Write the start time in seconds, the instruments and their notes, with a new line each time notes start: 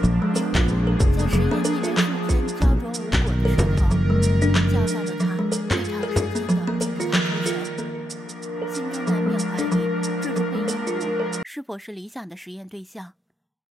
Already playing: analog synth pad F3 D4
0.03 fretless electric bass A#1, kalimba F3, analog synth pad G#4, cabasa
0.22 kalimba G#3
0.36 kalimba A#4, cabasa
0.55 fretless electric bass A#1, kalimba F4, kick, clap, frame drum, cabasa
0.68 cabasa
0.87 kalimba A#4
1.00 fretless electric bass F1, kick, frame drum, cabasa
1.19 kalimba A#3, cabasa
1.33 fretless electric bass F1, kalimba F3, cabasa
1.51 kalimba A#3
1.65 kalimba A#4, cabasa
1.83 kalimba F4, cabasa
1.97 kalimba F3, clap, cabasa
2.29 kalimba F4, kick, cabasa
2.48 cabasa
2.62 fretless electric bass B1, analog synth pad D#3 A#4, kalimba A#3, kick, cabasa
2.94 cabasa
3.13 fretless electric bass B1, kick, clap, frame drum, cabasa
3.27 cabasa
3.45 kalimba A#4
3.58 fretless electric bass F#1, frame drum, cabasa
3.77 kick, cabasa
3.91 kalimba F3, cabasa
4.10 kalimba G#3
4.23 cabasa
4.42 kalimba D4, cabasa
4.55 kalimba F3, clap, cabasa
4.88 cabasa
5.07 cabasa
5.20 kalimba F3, analog synth pad G#4, cabasa
5.39 kalimba G#3
5.52 kalimba A#4, cabasa
5.71 kalimba F4, clap, frame drum, cabasa
5.85 cabasa
6.03 kalimba A#4
6.16 frame drum, cabasa
6.35 kalimba A#3, cabasa
6.48 analog synth pad D#3 A#4, kalimba F3, cabasa
6.67 kalimba A#3
6.81 kalimba A#4, cabasa
7.00 kalimba F4, cabasa
7.13 kalimba F3, clap, cabasa
7.46 kalimba F4, cabasa
7.65 cabasa
7.78 analog synth pad F3 D4 A#4, kalimba A#3, cabasa
8.10 cabasa
8.29 cabasa
8.42 cabasa
8.62 kalimba A#4
8.75 cabasa
8.94 cabasa
9.07 kalimba F3, cabasa
9.26 kalimba G#3
9.39 cabasa
9.58 kalimba D4, cabasa
9.72 kalimba F3, cabasa
10.04 cabasa
10.23 cabasa
10.36 kalimba F3, cabasa
10.55 kalimba G#3
10.68 kalimba A#4, cabasa
10.87 kalimba F4, cabasa
11.01 cabasa
11.19 kalimba A#4
11.33 cabasa